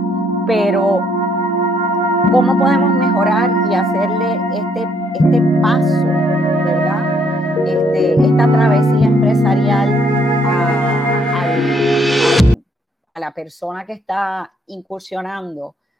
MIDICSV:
0, 0, Header, 1, 6, 480
1, 0, Start_track
1, 0, Key_signature, -5, "minor"
1, 0, Tempo, 845070
1, 1283, Time_signature, 4, 2, 24, 8
1, 7123, End_track
2, 0, Start_track
2, 0, Title_t, "Flute section"
2, 0, Program_c, 0, 73
2, 0, Note_on_c, 0, 65, 68
2, 0, Note_on_c, 0, 77, 66
2, 0, Note_on_c, 0, 82, 77
2, 2779, Note_off_c, 0, 82, 0
2, 2784, Note_off_c, 0, 65, 0
2, 2960, Note_on_c, 0, 63, 72
2, 2960, Note_on_c, 0, 73, 66
2, 2960, Note_on_c, 0, 75, 78
2, 4503, Note_off_c, 0, 77, 0
2, 4624, Note_off_c, 0, 73, 0
2, 4624, Note_off_c, 0, 75, 0
2, 4625, Note_off_c, 0, 63, 0
2, 4641, Note_on_c, 0, 69, 65
2, 4641, Note_on_c, 0, 71, 60
2, 4641, Note_on_c, 0, 78, 76
2, 5117, Note_off_c, 0, 69, 0
2, 5117, Note_off_c, 0, 71, 0
2, 5117, Note_off_c, 0, 78, 0
2, 5120, Note_on_c, 0, 68, 73
2, 5121, Note_on_c, 0, 77, 76
2, 5122, Note_on_c, 0, 70, 64
2, 6904, Note_off_c, 0, 68, 0
2, 7023, Note_off_c, 0, 70, 0
2, 7023, Note_off_c, 0, 77, 0
2, 7041, Note_on_c, 0, 70, 67
2, 7042, Note_on_c, 0, 68, 75
2, 7123, Note_off_c, 0, 68, 0
2, 7123, Note_off_c, 0, 70, 0
2, 7123, End_track
3, 0, Start_track
3, 0, Title_t, "Tine electric piano"
3, 0, Program_c, 1, 4
3, 0, Control_c, 1, 64, 127
3, 0, Note_on_c, 1, 54, 72
3, 0, Note_on_c, 1, 56, 66
3, 0, Note_on_c, 1, 58, 65
3, 0, Note_on_c, 1, 61, 67
3, 0, Note_on_c, 1, 65, 78
3, 1254, Note_off_c, 1, 54, 0
3, 1258, Note_off_c, 1, 56, 0
3, 1262, Note_off_c, 1, 58, 0
3, 1266, Note_off_c, 1, 61, 0
3, 1272, Note_on_c, 1, 54, 73
3, 1280, Note_on_c, 1, 56, 66
3, 1286, Note_on_c, 1, 58, 62
3, 1288, Note_off_c, 1, 65, 0
3, 1294, Note_on_c, 1, 61, 65
3, 1302, Note_on_c, 1, 65, 81
3, 2934, Note_off_c, 1, 54, 0
3, 2938, Note_off_c, 1, 56, 0
3, 2942, Note_off_c, 1, 58, 0
3, 2945, Note_off_c, 1, 61, 0
3, 2949, Note_off_c, 1, 65, 0
3, 2952, Note_on_c, 1, 51, 74
3, 2960, Note_on_c, 1, 54, 70
3, 2967, Note_on_c, 1, 58, 66
3, 2969, Control_c, 1, 64, 0
3, 2974, Note_on_c, 1, 61, 67
3, 2982, Note_on_c, 1, 65, 79
3, 3062, Control_c, 1, 64, 127
3, 4149, Note_off_c, 1, 65, 0
3, 4296, Note_on_c, 1, 70, 60
3, 4300, Note_on_c, 1, 66, 50
3, 4399, Note_off_c, 1, 70, 0
3, 4401, Note_off_c, 1, 66, 0
3, 4406, Note_on_c, 1, 73, 65
3, 4410, Note_on_c, 1, 70, 55
3, 4528, Note_off_c, 1, 73, 0
3, 4530, Note_off_c, 1, 70, 0
3, 4536, Note_on_c, 1, 66, 56
3, 4539, Note_on_c, 1, 63, 49
3, 4614, Note_off_c, 1, 51, 0
3, 4618, Note_off_c, 1, 54, 0
3, 4622, Note_off_c, 1, 58, 0
3, 4626, Note_off_c, 1, 61, 0
3, 4639, Note_on_c, 1, 50, 72
3, 4642, Note_on_c, 1, 57, 65
3, 4646, Note_off_c, 1, 66, 0
3, 4646, Note_on_c, 1, 59, 66
3, 4649, Control_c, 1, 64, 0
3, 4650, Note_on_c, 1, 61, 64
3, 4653, Note_on_c, 1, 66, 82
3, 4735, Control_c, 1, 64, 127
3, 4764, Note_off_c, 1, 63, 0
3, 5113, Note_on_c, 1, 49, 74
3, 5119, Note_on_c, 1, 56, 68
3, 5121, Note_off_c, 1, 50, 0
3, 5122, Note_off_c, 1, 57, 0
3, 5124, Note_off_c, 1, 59, 0
3, 5126, Note_off_c, 1, 61, 0
3, 5126, Note_on_c, 1, 58, 68
3, 5128, Note_off_c, 1, 66, 0
3, 5130, Control_c, 1, 64, 0
3, 5135, Note_on_c, 1, 60, 69
3, 5141, Note_on_c, 1, 65, 81
3, 5221, Control_c, 1, 64, 127
3, 6546, Note_off_c, 1, 60, 0
3, 6549, Note_off_c, 1, 65, 0
3, 6567, Note_on_c, 1, 65, 58
3, 6570, Note_on_c, 1, 61, 50
3, 6688, Note_off_c, 1, 65, 0
3, 6690, Note_off_c, 1, 61, 0
3, 6697, Note_on_c, 1, 68, 65
3, 6700, Note_on_c, 1, 65, 54
3, 6922, Note_off_c, 1, 68, 0
3, 6924, Note_off_c, 1, 65, 0
3, 6936, Note_on_c, 1, 70, 59
3, 7015, Note_off_c, 1, 49, 0
3, 7018, Note_off_c, 1, 56, 0
3, 7022, Note_off_c, 1, 58, 0
3, 7031, Note_on_c, 1, 49, 74
3, 7040, Note_on_c, 1, 56, 67
3, 7046, Note_on_c, 1, 58, 67
3, 7050, Control_c, 1, 64, 0
3, 7054, Note_on_c, 1, 48, 68
3, 7061, Note_on_c, 1, 65, 85
3, 7123, Note_off_c, 1, 48, 0
3, 7123, Note_off_c, 1, 49, 0
3, 7123, Note_off_c, 1, 56, 0
3, 7123, Note_off_c, 1, 58, 0
3, 7123, Note_off_c, 1, 65, 0
3, 7123, Note_off_c, 1, 70, 0
3, 7123, End_track
4, 0, Start_track
4, 0, Title_t, "Fingered electric bass"
4, 0, Program_c, 2, 33
4, 7045, Note_on_c, 2, 34, 94
4, 7123, Note_off_c, 2, 34, 0
4, 7123, End_track
5, 0, Start_track
5, 0, Title_t, "Reverse cymbal"
5, 0, Program_c, 3, 119
5, 6082, Note_on_c, 3, 60, 80
5, 7042, Note_off_c, 3, 60, 0
5, 7123, End_track
6, 0, Start_track
6, 0, Title_t, "Drums"
6, 7043, Note_on_c, 9, 36, 114
6, 7099, Note_off_c, 9, 36, 0
6, 7123, End_track
0, 0, End_of_file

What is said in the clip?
Pero, ¿cómo podemos mejorar y hacerle este este paso, ¿verdad? Este, esta travesía empresarial a, la persona que está incursionando